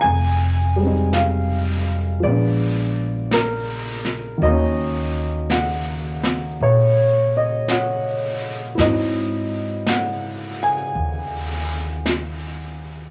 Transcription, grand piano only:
X:1
M:4/4
L:1/16
Q:"Swing" 1/4=55
K:D#phr
V:1 name="Grand piano"
_a4 =f4 =d4 ^A3 z | d4 f4 c2 d2 f3 z | d4 f2 g6 z4 |]
V:2 name="Grand piano"
z2 [=G,_A,=C_E]6 [^E,^G,B,=D]8 | [D,F,A,C]16 | [F,^B,DE]16 |]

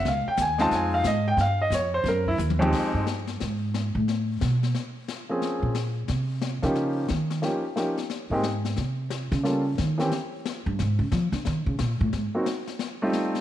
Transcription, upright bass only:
X:1
M:4/4
L:1/8
Q:"Swing" 1/4=179
K:Fm
V:1 name="Upright bass" clef=bass
D,, z E,,2 F,,2 A,,2 | G,,2 F,,2 _G,,2 E,,2 | z G,,3 A,,3 =A,,- | =A,,2 =B,,2 z4 |
z B,,3 C,3 D,- | D,2 E,2 z4 | z A,,3 C,3 D,- | D,2 E,2 z3 G,, |
A,, D, F, =D, E, _D, B,, =A,, | A,, z6 z |]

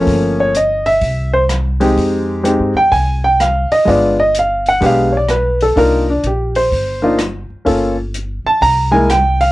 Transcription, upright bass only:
X:1
M:4/4
L:1/8
Q:"Swing" 1/4=126
K:Cm
V:1 name="Upright bass" clef=bass
G,,,4 C,,4 | F,,2- (3F,, G,, =E,, C,,3 z | G,,,4 =B,,,4 | C,,2 B,,,2 G,,,3 z |
G,,,3 z C,,4 |]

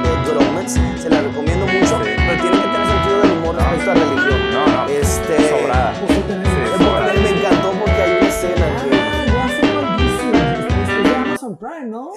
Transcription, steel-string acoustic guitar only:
X:1
M:4/4
L:1/8
Q:"Swing" 1/4=169
K:E
V:1 name="Steel-string acoustic guitar"
[E,B,CG] [B,CG] [E,B,CG] [B,CG] [E,B,CG] [B,CG] [E,B,CG] [B,CG] | [E,B,CG] [B,CG] [E,B,CG] [B,CG] [E,B,CG] [B,CG] [E,B,CG] [B,CG] | [E,B,CG] [B,CG] [E,B,CG] [B,CG] [E,B,CG] [B,CG] [E,B,CG] [B,CG] | [A,,E,F,A,CF] [F,A,CF] [F,A,CF] [F,A,CF] [A,,E,F,A,CF] [F,A,CF] [F,A,CF] [F,A,CF] |
[A,,E,F,A,CF] [F,A,CF] [F,A,CF] [F,A,CF] [A,,E,F,A,CF] [F,A,CF] [F,A,CF] [F,A,CF] | [A,,E,F,A,CF] [F,A,CF] [F,A,CF] [F,A,CF] [A,,E,F,A,CF] [F,A,CF] [F,A,CF] [F,A,CF] | [E,G,B,CG] [B,CG] [G,B,CG] [B,CG] [E,G,B,CG] [B,CG] [G,B,CG] [B,CG] | [B,,G,B,DF] [B,DF] [G,B,DF] [B,DF] [B,,G,B,DF] [B,DF] [G,B,DF] [B,DF] |]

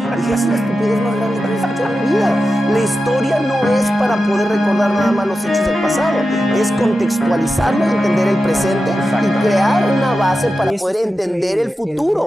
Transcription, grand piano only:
X:1
M:4/4
L:1/8
Q:1/4=67
K:Dblyd
V:1 name="Grand piano" clef=bass
D, D, D, D, D, D, D,2 | A, A, A, A, A, A, A,2 | D, D, D, D, D, D, D,2 |]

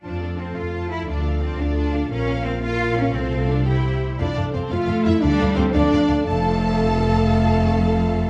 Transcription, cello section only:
X:1
M:6/8
L:1/16
Q:3/8=116
K:F
V:1 name="Cello section"
D4 C2 F4 E2 | D4 C2 D6 | _D4 C2 F4 D2 | C4 D2 E6 |
z6 A,6 | G,6 F,3 z3 | F,,12- | F,,12 |]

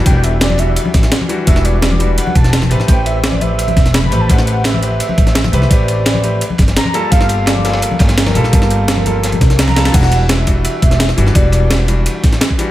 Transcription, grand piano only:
X:1
M:4/4
L:1/8
Q:1/4=170
K:Em
V:1 name="Grand piano"
[E,G,DF]3 [E,G,DF] z3 [E,G,DF] | [E,G,DF]3 [E,G,DF] z3 [A,CGB] | [A,CGB]3 [A,CGB] z3 [A,CGB] | [A,CGB]3 [A,CGB] z3 [A,CGB] |
[A,CGB]3 [A,CGB] z3 [G,_B,=FA] | [G,_B,=FA]3 [G,B,FA] z3 [G,B,FA] | [G,_B,=Fa]3 [G,B,FA] z3 [G,B,FA] | [E,G,DF]3 [E,G,DF] z3 [E,G,DF] |
[E,G,DF]3 [E,G,DF] z3 [E,G,DF] |]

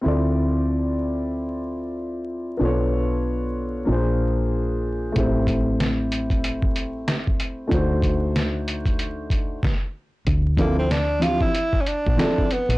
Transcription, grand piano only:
X:1
M:4/4
L:1/8
Q:"Swing 16ths" 1/4=94
K:Dm
V:1 name="Grand piano"
[CEFAd]8 | [=B,DFA^c]4 [_B,DF_A=c]4 | [A,CEGc]8 | [A,D_E^Fc]6 z2 |
z [F,CDEA] z [F,CDEG] z2 [F,CDEA] z |]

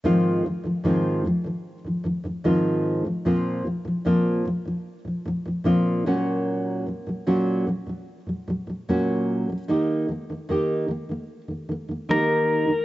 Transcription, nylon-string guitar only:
X:1
M:4/4
L:1/16
Q:1/4=75
K:Ablyd
V:1 name="Nylon-string guitar" clef=bass
[A,,E,F,A,CF]2 [A,,E,F,] [A,,E,F,] [A,,E,F,A,CF]2 [A,,E,F,] [A,,E,F,]2 [A,,E,F,] [A,,E,F,] [A,,E,F,] [A,,E,F,A,CF]3 [A,,E,F,] | [B,,F,B,CF]2 [B,,F,] [B,,F,] [B,,F,B,CF]2 [B,,F,] [B,,F,]2 [B,,F,] [B,,F,] [B,,F,] [B,,F,B,CF]2 [B,,_G,B,_D_G]2- | [B,,_G,B,_D_G]2 [B,,G,] [B,,G,] [B,,G,B,DG]2 [B,,G,] [B,,G,]2 [B,,G,] [B,,G,] [B,,G,] [B,,G,B,DG]3 [B,,G,] | [E,B,EG]2 [E,B,] [E,B,] [E,B,EG]2 [E,B,] [E,B,]2 [E,B,] [E,B,] [E,B,] [E,B,EG]3 [E,B,] |]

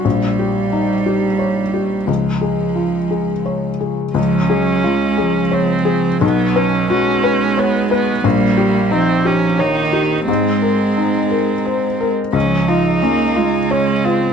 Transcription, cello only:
X:1
M:3/4
L:1/8
Q:1/4=88
K:Db
V:1 name="Cello" clef=bass
=G,6 | F,4- F, z | F, G, A, F,3 | G,2 A,4 |
=G,2 F,2 E,2 | A,4- A, z | F,2 B, A,3 |]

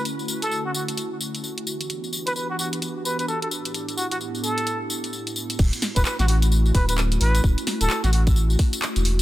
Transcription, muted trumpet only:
X:1
M:4/4
L:1/16
Q:"Swing 16ths" 1/4=130
K:D
V:1 name="Muted trumpet"
z3 A2 F F z8 z | z3 B B F F z3 B B A A z2 | z2 F F z2 A3 z6 z | z3 B B F F z3 B B z2 B2 |
z3 A2 F F z8 z |]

